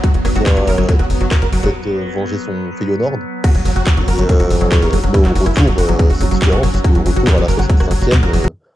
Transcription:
<<
  \new Staff \with { instrumentName = "Synth drone" } { \time 4/4 \tempo 4 = 141 <fis b>1~ | <fis b>1 | <fis cis'>1~ | <fis cis'>1 |
fis'1 | }
  \new Staff \with { instrumentName = "Supersaw synth" } { \clef bass \time 4/4 fis'16 fis16 fis16 fis'16 fis16 fis16 ais'16 fis16 fis16 fis'16 fis16 fis16 fis16 ais'16 fis16 fis16 | r1 | fis'16 fis16 fis16 fis'16 fis16 fis16 ais'16 fis16 fis16 fis'16 fis16 fis16 fis16 ais'16 fis16 fis16 | e'16 fis16 fis16 e'16 fis16 fis16 fis'16 fis16 fis16 fis'16 fis16 fis16 fis16 fis'16 fis16 fis16 |
fis'16 fis16 fis16 fis'16 fis16 fis16 ais'16 fis16 fis16 fis'16 fis16 fis16 fis16 ais'16 fis16 fis16 | }
  \new Staff \with { instrumentName = "Synth arpeggio sound" } { \clef bass \time 4/4 fis16 r16 fis16 fis16 r16 fis16 fis16 r16 fis16 fis16 r16 fis16 fis16 r16 fis16 fis16 | r1 | fis16 r16 fis16 fis16 r16 fis16 fis16 r16 fis16 fis16 r16 fis16 fis16 r16 fis16 fis16 | r16 fis16 fis16 r16 fis16 fis16 r16 fis16 fis16 r16 fis16 fis16 r16 fis16 fis16 r16 |
fis16 fis16 r16 fis16 fis16 r16 fis16 fis16 r16 fis16 fis16 r16 fis16 fis16 r16 fis16 | }
  \new Staff \with { instrumentName = "Analog synth bass" } { \clef bass \time 4/4 r16 fis,,16 fis,,16 fis,,16 r16 fis,,16 fis,,16 g,,16 r16 fis,,16 fis,,16 fis,,16 r16 fis,,16 fis,,16 fis,,16 | r1 | r16 fis,,16 fis,,16 fis,,16 r16 fis,,16 fis,,16 g,,16 r16 fis,,16 fis,,16 fis,,16 r16 fis,,16 fis,,16 fis,,16 | r16 fis,,16 fis,,16 fis,,16 r16 fis,,16 fis,,16 g,,16 r16 fis,,16 fis,,16 fis,,16 r16 fis,,16 fis,,16 fis,,16 |
r16 fis,,16 fis,,16 fis,,16 r16 fis,,16 fis,,16 g,,16 r16 fis,,16 fis,,16 fis,,16 r16 fis,,16 fis,,16 fis,,16 | }
  \new DrumStaff \with { instrumentName = "Drums" } \drummode { \time 4/4 <hh bd>16 hh16 <hho ss>16 hh16 <hc hh bd ss>16 hh16 hho16 <hh ss>16 <hh bd>16 <hh ss>16 hho16 hh16 <hc hh bd ss>16 hh16 <hho ss>16 hh16 | r4 r4 r4 r4 | <cymc hh bd>16 hh16 <hho ss>16 hh16 <hc hh bd>16 hh16 hho16 hh16 <hh bd ss>16 hh16 hho16 hh16 <hc hh bd>16 <hh ss>16 hho16 hh16 | <hh bd>16 <hc hh>16 hho16 <hh ss>16 <hc hh bd>16 hh16 hho16 hh16 <hh bd ss>16 hho16 hho16 hh16 <hc hh bd>16 hh16 <hho ss>16 hh16 |
<hh bd>16 hh16 hho16 <hh ss>16 <hc hh bd>16 hh16 hho16 hh16 <hh bd>16 <hh ss>16 hho16 hh16 <hc hh bd>16 hh16 <hho ss>16 hh16 | }
>>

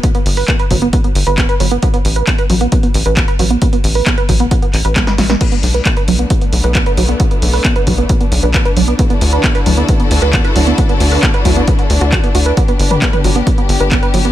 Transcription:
<<
  \new Staff \with { instrumentName = "String section" } { \time 4/4 \key b \minor \tempo 4 = 134 r1 | r1 | r1 | <a b d'>1~ |
<a b d'>1 | <d e' fis' a'>1~ | <d e' fis' a'>1 | <b g'>1 | }
  \new Staff \with { instrumentName = "Synth arpeggio sound" } { \time 4/4 \key b \minor b16 b16 r16 b'16 b16 b'16 fis16 b16 b16 b16 r16 b'16 b16 b'16 fis16 b16 | b16 b16 r16 b'16 b16 b'16 fis16 b16 b16 b16 r16 b'16 b16 b'16 fis16 b16 | b16 b16 r16 b'16 b16 b'16 fis16 b16 b16 b16 r16 b'16 b16 b'16 fis16 b16 | b16 b16 r16 b'16 b16 b'16 fis16 b16 b16 b16 r16 b'16 b16 b'16 fis16 b16 |
b16 b16 r16 b'16 b16 b'16 fis16 b16 b16 b16 r16 b'16 b16 b'16 fis16 b16 | b16 b16 r16 b'16 b16 b'16 fis16 b16 b16 b16 r16 b'16 b16 b'16 fis16 b16 | b16 b16 r16 b'16 b16 b'16 fis16 b16 b16 b16 r16 fis'16 fis'16 b16 fis'16 b'16 | b16 b16 r16 b'16 b16 b'16 fis16 b16 b16 b16 r16 b'16 b16 b'16 fis16 b16 | }
  \new Staff \with { instrumentName = "Analog synth bass" } { \clef bass \time 4/4 \key b \minor r8 g,,8 r8 g,,8 r8 g,,16 g,,8 r16 g,,8 | r8 a,,8 r8 a,,8 r8 a,,16 a,,8 r16 a,,8 | r8 a,,8 r8 a,,8 r8 a,,16 a,,8 r16 a,,8 | r8 b,,8 r8 b,,8 r8 b,,16 b,,8 r16 b,,8 |
r8 b,,8 r8 b,,8 r8 b,,16 b,,8 r16 b,,8 | r8 d,8 r8 d,8 r8 d,16 d,8 r16 d,8 | r8 d,8 r8 d,8 r8 d,16 d,8 r16 d,8 | r8 g,,8 r8 g,,8 r8 g,,16 g,,8 r16 g,,8 | }
  \new DrumStaff \with { instrumentName = "Drums" } \drummode { \time 4/4 <hh bd>16 hh16 hho16 hho16 <hc hh bd>16 hh16 <hho bd>16 hh16 <hh bd>16 hh16 hho16 hh16 <hc hh bd>16 hh16 hho16 hh16 | <hh bd>16 hh16 hho16 hh16 <hc hh bd>16 hh16 hho16 hh16 <hh bd>16 hh16 hho16 hh16 <hc hh bd>16 hh16 hho16 hh16 | <hh bd>16 hh16 hho16 hho16 <hc hh bd>16 hh16 <hho bd>16 hh16 <hh bd>16 hh16 <hc hho>16 hh16 <hc hh bd sn>16 <hh sn>16 <hho sn>16 sn16 | <cymc hh bd>16 hh16 hho16 hh16 <hc hh bd>16 hh16 hho16 hh16 <hh bd>16 hh16 hho16 hh16 <hc hh bd>16 hh16 hho16 hh16 |
<hh bd>16 hh16 hho16 hho16 <hc hh bd>16 hh16 <hho bd>16 hh16 <hh bd>16 hh16 hho16 hh16 <hc hh bd>16 hh16 hho16 hh16 | <hh bd>16 hh16 hho16 hh16 <hc hh bd>16 hh16 hho16 hh16 <hh bd>16 hh16 hho16 hh16 <hc hh bd>16 hh16 hho16 hh16 | <hh bd>16 hh16 hho16 hho16 <hc hh bd>16 hh16 <hho bd>16 hh16 <hh bd>16 hh16 hho16 hh16 <hc hh bd>16 hh16 hho16 hh16 | <hh bd>16 hh16 hho16 <hh toml>16 <hc hh bd>16 <hh toml>16 hho16 hh16 <hh bd>16 hh16 hho16 hh16 <hc hh bd>16 hh16 hho16 hh16 | }
>>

